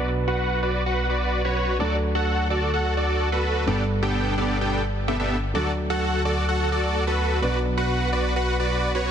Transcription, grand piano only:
0.00 1.76 B2 medium
0.00 1.77 F#3 medium
0.00 1.77 B3 medium
0.00 1.77 D4 medium
0.00 1.78 B4 medium
1.79 3.64 F#3 medium
1.79 3.64 A3 medium
1.79 3.65 D4 medium
1.79 3.65 A4 medium
3.66 5.51 G2 medium
3.66 5.52 G3 medium
3.66 5.52 B3 medium
3.66 5.52 D4 medium
3.66 5.53 A4 medium
5.54 7.39 F#3 medium
5.54 7.39 A3 medium
5.54 7.40 D4 medium
5.54 7.40 A4 medium
7.41 9.11 B2 medium
7.41 9.11 F#3 medium
7.41 9.11 B3 medium
7.41 9.11 D4 medium
7.41 9.11 B4 medium

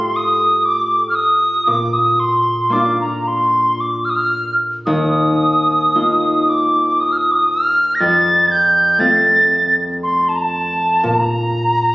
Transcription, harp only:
0.00 1.73 A2 medium
0.00 1.73 A3 soft
0.00 2.16 F4 soft
0.00 1.99 G4 soft
1.67 4.91 A#2 soft
2.70 5.91 A#3 soft
2.70 4.93 D4 soft
2.75 5.27 F4 soft
4.87 8.04 D#2 soft
5.95 9.05 A#3 soft
5.95 8.66 D#4 soft
5.95 8.48 F4 soft
8.00 11.09 F2 medium
8.99 11.09 A3 soft
8.99 11.95 C4 soft
8.99 11.52 F4 soft
11.03 11.95 A#2 medium

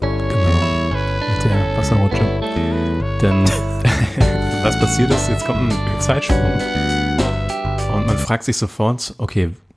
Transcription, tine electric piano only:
0.02 2.07 G3 medium
0.02 2.07 E4 medium
0.02 2.08 A4 medium
0.02 2.08 C#5 medium
2.12 4.17 G3 medium
2.12 4.17 E4 medium
2.12 4.17 A4 medium
2.12 4.18 C#5 medium
4.21 6.26 G3 medium
4.21 6.26 D4 medium
4.21 6.26 F#4 medium
4.21 6.26 A4 medium
6.29 8.25 G3 medium
6.29 8.25 D4 medium
6.29 8.25 F#4 medium
6.29 8.25 B4 medium

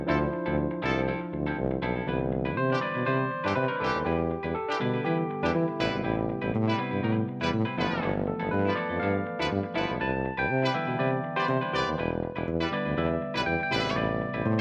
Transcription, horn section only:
0.08 0.17 F3 medium
0.08 0.17 E4 medium
0.08 0.16 A4 medium
0.83 0.99 F3 medium
0.83 0.99 E4 medium
0.83 0.99 A4 medium
2.70 2.78 E3 medium
2.70 2.78 D4 medium
2.70 2.78 G4 loud
3.45 3.52 E3 loud
3.45 3.52 D4 medium
3.45 3.52 G4 loud
3.81 3.97 E3 medium
3.81 3.97 D4 medium
3.81 3.97 G4 loud
4.69 4.76 E3 medium
4.69 4.76 D4 medium
4.69 4.76 G4 loud
5.43 5.50 E3 medium
5.43 5.50 D4 loud
5.43 5.50 G4 loud
5.79 5.95 G3 loud
5.79 5.95 E4 medium
5.79 5.95 B4 loud
6.67 6.74 G3 medium
6.67 6.74 E4 loud
6.67 6.74 B4 loud
7.41 7.49 G3 loud
7.41 7.48 E4 medium
7.41 7.49 B4 loud
7.78 8.10 F3 loud
7.78 8.10 E4 medium
7.78 8.10 B4 loud
8.65 8.73 F3 medium
8.65 8.73 E4 loud
8.65 8.73 B4 loud
9.39 9.47 F3 medium
9.39 9.47 E4 medium
9.39 9.47 B4 loud
9.76 9.92 F3 medium
9.76 9.92 E4 loud
9.76 9.92 B4 loud
10.63 10.70 G3 medium
10.63 10.70 E4 medium
10.63 10.70 B4 loud
11.37 11.44 B3 medium
11.37 11.44 G4 loud
11.37 11.44 D5 loud
11.73 11.89 B3 loud
11.73 11.89 G4 medium
11.73 11.89 D5 loud
12.60 12.68 G3 loud
12.60 12.68 E4 medium
12.60 12.68 B4 medium
13.34 13.42 G3 medium
13.34 13.42 E4 loud
13.34 13.42 B4 loud
13.71 13.92 G3 loud
13.71 13.92 E4 loud
13.71 13.92 B4 loud

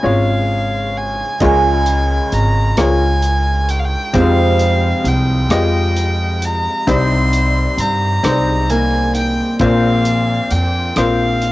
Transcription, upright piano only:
0.00 1.37 C#2 soft
0.00 1.37 C#3 medium
0.00 0.03 G#3 medium
0.00 1.14 G#3 medium
0.00 0.04 C#4 medium
0.00 1.14 C#4 medium
0.00 0.03 F4 medium
0.00 1.14 F4 medium
0.00 0.04 C#5 medium
0.00 1.14 C#5 medium
1.41 4.11 C#2 medium
1.41 4.11 C#3 medium
1.41 2.51 G#3 medium
1.41 2.51 F4 medium
1.41 2.52 A#4 medium
1.41 2.52 C#5 medium
2.78 3.88 G#3 medium
2.78 3.88 F4 medium
2.78 3.88 A#4 soft
2.78 3.88 C#5 medium
4.13 6.83 F1 medium
4.13 6.83 F2 medium
4.13 5.24 G#3 medium
4.13 5.24 F4 medium
4.13 5.24 G4 medium
4.13 5.24 C5 medium
5.50 6.60 G#3 medium
5.50 6.60 F4 medium
5.50 6.60 G4 medium
5.50 6.61 D#5 medium
6.87 9.56 C2 medium
6.87 9.56 C3 medium
6.87 7.97 G3 medium
6.87 7.97 C4 medium
6.87 7.97 D#4 medium
6.87 7.97 C5 medium
8.23 9.33 G3 medium
8.23 9.33 C4 soft
8.23 9.33 D#4 medium
8.23 9.34 C5 medium
9.61 11.52 A#1 medium
9.61 11.52 A#2 medium
9.61 10.70 A#3 medium
9.61 10.70 C4 medium
9.61 10.70 F4 medium
9.61 10.70 C5 medium
10.97 11.52 A#3 medium
10.97 11.52 C4 medium
10.97 11.52 F4 medium
10.97 11.52 C5 medium

